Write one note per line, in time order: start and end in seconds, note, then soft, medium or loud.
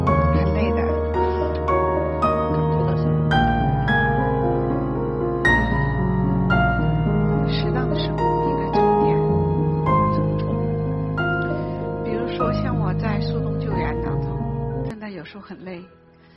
0.07 3.27 D#2 medium
0.07 1.11 C#5 medium
0.07 1.15 C#6 medium
0.34 0.77 D#3 medium
0.61 1.04 A#3 medium
0.89 1.31 D#4 soft
1.14 1.58 F#4 medium
1.14 1.65 A#4 medium
1.14 1.68 A#5 medium
1.41 1.84 D#4 medium
1.68 2.12 F#4 soft
1.68 2.19 C#5 medium
1.68 2.22 C#6 medium
1.96 2.39 D#4 medium
2.22 2.66 A#3 medium
2.22 3.27 D#5 medium
2.22 3.30 D#6 loud
2.50 2.92 D#3 soft
2.77 3.20 A#2 soft
3.05 3.32 D#3 soft
3.31 5.43 A#1 medium
3.31 3.84 G5 medium
3.31 3.87 G6 loud
3.61 4.04 C#3 medium
3.88 4.32 A#3 medium
3.88 5.43 G#5 medium
3.88 5.47 G#6 medium
4.17 4.59 C4 medium
4.43 4.85 F4 medium
4.70 5.11 C#4 medium
4.95 5.36 A#4 medium
5.21 5.46 F4 medium
5.45 6.49 A#1 medium
5.45 6.48 A#5 medium
5.45 6.51 A#6 loud
5.72 6.14 C#3 soft
5.98 6.41 F#3 soft
6.24 6.51 C#4 soft
6.50 9.82 A#1 medium
6.50 8.13 F5 medium
6.50 8.17 F6 medium
6.79 7.23 D#3 medium
7.06 7.51 G#3 medium
7.35 7.79 C#4 soft
7.63 8.07 F4 soft
7.91 8.34 D#4 soft
8.18 8.63 F4 soft
8.18 8.70 A#4 medium
8.18 8.73 A#5 medium
8.46 8.90 C#4 medium
8.73 9.18 G#3 soft
8.73 9.84 G#4 medium
8.73 9.87 G#5 medium
9.01 9.46 D#3 soft
9.29 9.75 F2 soft
9.58 9.87 D#3 soft
9.86 12.37 G#1 soft
9.86 11.15 C5 medium
9.86 11.19 C6 medium
10.18 10.72 D#3 soft
10.51 11.05 A#3 soft
10.86 11.38 C4 soft
11.18 11.68 F4 soft
11.18 12.37 F5 medium
11.18 12.40 F6 medium
11.50 11.98 D#4 soft
11.80 12.28 A#4 soft
12.09 12.40 F4 soft
12.40 13.67 G#1 soft
12.40 13.67 D#5 soft
12.40 13.71 D#6 medium
12.72 13.24 D#3 soft
13.05 13.58 A#3 soft
13.38 13.71 C4 soft
13.71 14.90 A#1 soft
13.71 14.90 A#4 soft
13.71 14.90 A#5 medium
14.06 14.61 C#3 soft
14.40 14.90 A#3 soft
14.75 14.90 C4 soft